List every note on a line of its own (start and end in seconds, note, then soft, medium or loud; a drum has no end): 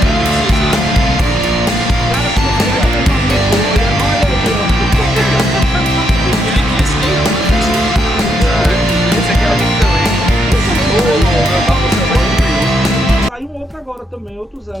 0.00 0.25 D2 loud
0.00 0.39 D2 loud
0.00 0.26 A2 loud
0.00 0.73 A3 medium
0.00 0.74 F4 medium
0.00 kick medium
0.00 crash medium
0.05 0.72 D3 medium
0.05 0.48 F5 medium
0.25 crash medium
0.49 0.85 D2 medium
0.49 0.73 G5 loud
0.49 kick medium
0.49 crash medium
0.72 1.18 A2 medium
0.72 0.97 D3 medium
0.72 0.96 A3 medium
0.72 0.94 F4 medium
0.72 1.21 F5 medium
0.72 snare loud
0.72 crash medium
0.95 1.14 C2 medium
0.95 1.19 D3 medium
0.95 1.19 A3 medium
0.95 1.18 F4 medium
0.95 kick medium
0.95 crash medium
1.18 1.37 A#1 loud
1.18 1.64 A#2 medium
1.18 1.65 F3 medium
1.18 1.45 A#3 loud
1.18 1.44 D4 loud
1.18 1.43 F4 loud
1.18 1.43 A#4 loud
1.18 1.64 D5 medium
1.18 kick loud
1.18 crash medium
1.43 1.79 A#1 medium
1.43 1.66 A#3 medium
1.43 1.67 D4 medium
1.43 1.67 F4 medium
1.43 1.68 A#4 medium
1.43 crash medium
1.65 2.12 A#2 loud
1.65 2.13 F3 loud
1.65 1.92 A#3 loud
1.65 1.91 D4 loud
1.65 1.89 F4 loud
1.65 1.89 A#4 loud
1.65 2.10 F5 loud
1.65 snare loud
1.65 crash medium
1.90 2.25 A#1 loud
1.90 2.58 A#3 medium
1.90 2.59 D4 medium
1.90 2.60 F4 medium
1.90 2.61 A#4 medium
1.90 kick medium
1.90 crash medium
2.14 2.35 G5 loud
2.14 crash medium
2.36 2.72 G1 loud
2.36 2.80 A5 loud
2.36 kick medium
2.36 crash medium
2.59 2.85 A#3 medium
2.59 2.84 D4 medium
2.59 2.84 F4 medium
2.59 2.82 A#4 medium
2.59 snare loud
2.59 crash medium
2.83 3.01 A#2 medium
2.83 3.07 A#3 medium
2.83 3.06 D4 medium
2.83 3.06 F4 medium
2.83 3.05 A#4 medium
2.83 kick medium
2.83 crash medium
3.06 3.60 G1 loud
3.06 3.52 G2 medium
3.06 3.52 D3 loud
3.06 3.32 G3 loud
3.06 3.30 A#3 loud
3.06 3.29 D4 loud
3.06 3.29 G4 loud
3.06 kick loud
3.06 crash medium
3.30 3.54 G3 medium
3.30 3.54 A#3 medium
3.30 3.54 D4 medium
3.30 3.56 G4 medium
3.30 3.73 D5 loud
3.30 crash medium
3.52 3.99 G2 loud
3.52 4.00 D3 medium
3.52 3.79 G3 loud
3.52 3.77 A#3 loud
3.52 3.76 D4 medium
3.52 3.76 G4 loud
3.52 snare loud
3.52 crash medium
3.76 4.12 G1 medium
3.76 4.45 G3 medium
3.76 4.45 A#3 medium
3.76 4.47 D4 medium
3.76 4.47 G4 medium
3.76 4.24 F5 loud
3.76 kick medium
3.76 crash medium
3.99 crash medium
4.23 4.58 G1 medium
4.23 4.95 G5 loud
4.23 kick medium
4.23 crash medium
4.46 4.70 G3 medium
4.46 4.70 A#3 medium
4.46 4.69 D4 medium
4.46 4.67 G4 loud
4.46 snare loud
4.46 crash medium
4.69 4.88 A#1 medium
4.69 4.90 G3 medium
4.69 4.92 A#3 medium
4.69 4.92 D4 medium
4.69 4.91 G4 medium
4.69 kick medium
4.69 crash medium
4.91 5.10 C2 medium
4.91 5.37 C3 medium
4.91 5.38 G3 medium
4.91 5.17 C4 loud
4.91 5.16 E4 loud
4.91 5.15 G4 loud
4.91 5.14 C5 medium
4.91 kick loud
4.91 crash medium
4.95 5.37 E5 loud
5.15 5.52 C2 medium
5.15 5.38 C4 medium
5.15 5.39 E4 medium
5.15 5.40 G4 medium
5.15 5.40 C5 medium
5.15 crash medium
5.38 5.85 C3 medium
5.38 5.86 G3 loud
5.38 5.64 C4 loud
5.38 5.63 E4 loud
5.38 5.63 G4 loud
5.38 5.61 C5 loud
5.38 5.60 E5 loud
5.38 snare loud
5.38 crash medium
5.62 5.98 C2 loud
5.62 6.31 C4 medium
5.62 6.32 E4 medium
5.62 6.33 G4 medium
5.62 6.34 C5 medium
5.62 6.29 G5 loud
5.62 kick medium
5.62 crash medium
5.86 crash medium
6.09 6.45 A1 medium
6.09 kick medium
6.09 crash medium
6.32 6.55 C4 medium
6.32 6.55 E4 medium
6.32 6.54 G4 medium
6.32 6.53 C5 medium
6.32 snare loud
6.32 crash medium
6.54 6.74 C2 medium
6.54 6.78 C4 medium
6.54 6.78 E4 medium
6.54 6.77 G4 medium
6.54 6.77 C5 medium
6.54 kick medium
6.54 crash medium
6.78 7.23 D2 medium
6.78 7.33 D2 loud
6.78 7.24 A2 loud
6.78 7.03 D3 loud
6.78 7.02 A3 loud
6.78 7.01 F4 loud
6.78 kick loud
6.78 crash medium
7.02 7.25 D3 medium
7.02 7.25 A3 medium
7.02 7.27 F4 medium
7.02 7.51 D5 medium
7.02 crash medium
7.25 7.72 D2 medium
7.25 7.72 A2 medium
7.25 7.50 D3 loud
7.25 7.50 A3 loud
7.25 7.49 F4 loud
7.25 snare loud
7.25 crash medium
7.49 7.85 D2 loud
7.49 8.18 D3 medium
7.49 8.19 A3 medium
7.49 8.19 F4 medium
7.49 7.94 F5 medium
7.49 kick medium
7.49 crash medium
7.62 snare soft
7.74 crash medium
7.96 8.31 D2 loud
7.96 8.21 G5 medium
7.96 kick medium
7.96 crash medium
8.18 8.64 A2 medium
8.18 8.43 D3 medium
8.18 8.42 A3 medium
8.18 8.40 F4 medium
8.18 8.68 F5 medium
8.18 snare loud
8.18 crash medium
8.41 8.60 A1 medium
8.41 8.65 D3 medium
8.41 8.64 A3 medium
8.41 8.64 F4 medium
8.41 kick medium
8.41 crash medium
8.64 8.83 A#1 loud
8.64 9.10 A#2 medium
8.64 9.10 F3 loud
8.64 8.91 A#3 medium
8.64 8.90 D4 medium
8.64 8.88 F4 loud
8.64 8.88 A#4 medium
8.64 kick loud
8.64 crash medium
8.69 9.13 D5 medium
8.88 9.25 A#1 loud
8.88 9.12 A#3 medium
8.88 9.12 D4 medium
8.88 9.12 F4 medium
8.88 9.13 A#4 medium
8.88 crash medium
9.11 9.58 A#2 loud
9.11 9.58 F3 loud
9.11 9.36 A#3 loud
9.11 9.35 D4 loud
9.11 9.34 F4 loud
9.11 9.34 A#4 loud
9.11 9.61 F5 loud
9.11 snare loud
9.11 crash medium
9.34 9.71 A#1 loud
9.34 10.03 A#3 medium
9.34 10.04 D4 medium
9.34 10.05 F4 medium
9.34 10.05 A#4 medium
9.34 kick medium
9.34 crash medium
9.59 9.82 G5 loud
9.59 crash medium
9.82 10.18 G1 medium
9.82 10.25 A5 loud
9.82 kick medium
9.82 crash medium
10.04 10.29 A#3 medium
10.04 10.28 D4 medium
10.04 10.28 F4 medium
10.04 10.26 A#4 medium
10.04 snare loud
10.04 crash medium
10.27 10.46 A#2 medium
10.27 10.51 A#3 medium
10.27 10.51 D4 medium
10.27 10.51 F4 medium
10.27 10.50 A#4 medium
10.27 kick medium
10.27 crash medium
10.50 11.06 G1 loud
10.50 10.95 G2 medium
10.50 10.96 D3 loud
10.50 10.76 G3 medium
10.50 10.75 A#3 loud
10.50 10.74 D4 medium
10.50 10.74 G4 loud
10.50 kick loud
10.50 crash loud
10.64 snare soft
10.74 10.97 G3 medium
10.74 10.97 A#3 medium
10.74 10.98 D4 medium
10.74 10.99 G4 medium
10.74 crash medium
10.79 11.20 D5 loud
10.96 11.44 G2 loud
10.96 11.45 D3 loud
10.96 11.23 G3 medium
10.96 11.21 A#3 loud
10.96 11.21 D4 loud
10.96 11.21 G4 loud
10.96 snare loud
10.96 crash medium
11.21 11.57 G1 medium
11.21 11.89 G3 medium
11.21 11.91 A#3 medium
11.21 11.91 D4 medium
11.21 11.92 G4 medium
11.21 11.71 F5 loud
11.21 kick medium
11.21 crash medium
11.45 crash medium
11.68 12.04 G1 medium
11.68 12.17 G5 loud
11.68 kick medium
11.68 crash medium
11.90 12.16 G3 medium
11.90 12.16 A#3 medium
11.90 12.15 D4 medium
11.90 12.14 G4 medium
11.90 snare loud
11.90 crash medium
12.15 12.33 B1 medium
12.15 12.38 G3 medium
12.15 12.38 A#3 medium
12.15 12.38 D4 medium
12.15 12.37 G4 medium
12.15 13.29 E5 medium
12.15 kick medium
12.15 crash medium
12.38 12.56 C2 loud
12.38 12.84 C3 medium
12.38 12.85 G3 medium
12.38 12.63 C4 medium
12.38 12.63 E4 loud
12.38 12.62 G4 loud
12.38 12.60 C5 loud
12.38 kick loud
12.38 crash medium
12.61 12.97 C2 medium
12.61 12.85 C4 medium
12.61 12.86 E4 medium
12.61 12.87 G4 medium
12.61 12.87 C5 medium
12.61 crash medium
12.85 13.29 C3 medium
12.85 13.29 G3 loud
12.85 13.11 C4 loud
12.85 13.10 E4 loud
12.85 13.09 G4 loud
12.85 13.08 C5 loud
12.85 snare loud
12.85 crash medium
13.09 13.29 C2 loud
13.09 13.29 C4 medium
13.09 13.29 E4 medium
13.09 13.29 G4 medium
13.09 13.29 C5 medium
13.09 kick medium
13.09 crash medium
13.22 snare soft